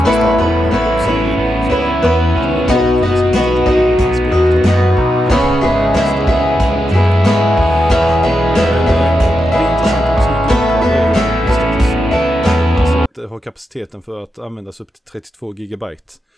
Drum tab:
HH |----------------|x---x---x---x---|x---x---x---x---|x---x---x---x---|
SD |----------------|----o-------o---|----o-------o---|-o--o-------o---|
BD |----------------|o-----o-o-----o-|o-----o-o-----o-|o-----o-o-----o-|

HH |x---x---x---x---|
SD |----o-------o---|
BD |o-----o-o-----o-|